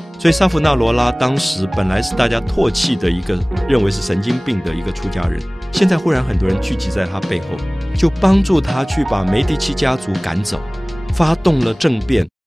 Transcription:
Already playing: F3 G#3 A#3 F4 A#4 C#5 D#5 F5
0.14 closed hi-hat
0.28 A#1 C#5, closed hi-hat
0.49 closed hi-hat
0.64 B1 D#3 A#3 C#4 D#5, kick, closed hi-hat
0.87 closed hi-hat
1.00 F#5, closed hi-hat
1.20 closed hi-hat
1.36 snare, closed hi-hat, tambourine
1.58 closed hi-hat
1.72 A#1 G#5, kick, closed hi-hat
1.94 F#5, closed hi-hat
2.10 F#1 F3 G#3 A#3 G#4, closed hi-hat
2.30 snare, closed hi-hat
2.47 kick, closed hi-hat
2.68 F#1, closed hi-hat
2.82 snare, closed hi-hat, tambourine
3.04 kick, closed hi-hat
3.21 F1, closed hi-hat
3.41 kick, closed hi-hat
3.51 F#3 F4
3.56 F#1 A#3 F4 G#4, kick, closed hi-hat
3.61 A#4
3.79 closed hi-hat
3.93 closed hi-hat
4.13 closed hi-hat
4.29 snare, closed hi-hat, tambourine
4.50 closed hi-hat
4.66 F1, closed hi-hat
4.88 closed hi-hat
5.02 closed hi-hat
5.23 kick, closed hi-hat
5.41 closed hi-hat
5.61 F#1, closed hi-hat
5.74 F#3 F4 G#4, snare, closed hi-hat, tambourine
5.80 A#4
5.98 closed hi-hat
6.14 A#1, closed hi-hat
6.33 kick, closed hi-hat
6.45 A#3 B3
6.49 B1 C#3 C#4 D#4 A#4, kick, closed hi-hat
6.55 D#4 C#5
6.72 closed hi-hat
6.86 closed hi-hat
7.05 closed hi-hat
7.22 snare, closed hi-hat, tambourine
7.43 closed hi-hat
7.59 A#1, closed hi-hat
7.81 closed hi-hat
7.94 kick, closed hi-hat
8.16 snare, closed hi-hat
8.32 kick, closed hi-hat
8.54 B1, closed hi-hat
8.68 D#5 F#5, snare, closed hi-hat, tambourine
8.90 F5 G#5, kick, closed hi-hat
9.05 F1 F#5 A#5, closed hi-hat
9.27 D#5 F#5, closed hi-hat
9.38 A#2 F#3 G#3 F4, kick
9.42 F#1 F4 G#4, closed hi-hat
9.48 A#4
9.65 closed hi-hat
9.78 closed hi-hat
9.98 closed hi-hat
10.15 snare, closed hi-hat, tambourine
10.36 closed hi-hat
10.52 F1, closed hi-hat
10.74 closed hi-hat
10.89 closed hi-hat
11.09 kick, closed hi-hat
11.27 closed hi-hat
11.47 F#1, closed hi-hat
11.61 snare, closed hi-hat, tambourine
11.84 closed hi-hat
12.00 A#1, closed hi-hat
12.19 kick

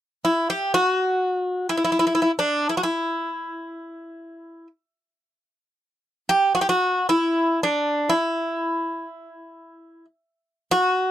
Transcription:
0.25 E4
0.50 G4
0.74 F#4
1.69 E4
1.77 E4
1.84 E4
1.92 E4
1.99 E4
2.07 E4
2.15 E4
2.22 E4
2.39 D4
2.69 E4
2.77 F#4
2.83 E4
6.29 G4
6.55 F#4
6.61 G4
6.69 F#4
7.09 E4
7.63 D4
8.09 E4
10.71 F#4

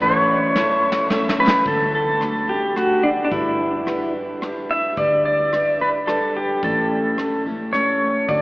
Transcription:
0.00 A1 A2 E3 A3 C#4 E4 A4 C#5, kick, closed hi-hat
0.55 A3 C#4 E4 A4 C#5, snare
0.92 snare
1.09 A3 C#4 E4 A4 C#5 E5, snare
1.29 snare
1.38 A3 C#4 E4 A4 B4 G5
1.47 snare
1.66 D2 D3 A3 D4 F#4 A4, kick, closed hi-hat
1.95 A4
2.21 A3 D4 F#4 A4, cross-stick, closed hi-hat
2.48 D4 F#4 G4 A4
2.75 A3 D4 F#4 A4, cross-stick, closed hi-hat
3.02 D4 F#4 A4
3.25 D4
3.30 G1 G3 D4 E4 G4 B4, kick, closed hi-hat
3.85 G3 D4 G4 B4, cross-stick, closed hi-hat
4.41 G3 D4 G4 B4, cross-stick, closed hi-hat
4.69 D4 G4 B4 E5
4.97 D2 G3 D4 G4 B4 D5, kick, closed hi-hat
5.25 D5
5.52 G3 D4 G4 B4, cross-stick, closed hi-hat
5.80 D4 G4 B4
6.07 G3 D4 G4 A4 B4, cross-stick, closed hi-hat
6.37 G4
6.63 A1 A2 E3 A3 C#4 E4 A4, kick, closed hi-hat
7.18 A3 C#4 E4 A4, cross-stick, closed hi-hat
7.46 A3 C#4 E4 A4
7.73 A3 C#4 E4 A4 C#5, cross-stick, closed hi-hat
8.28 D2 D3 A3 D4 F#4 A4 D5, kick, closed hi-hat

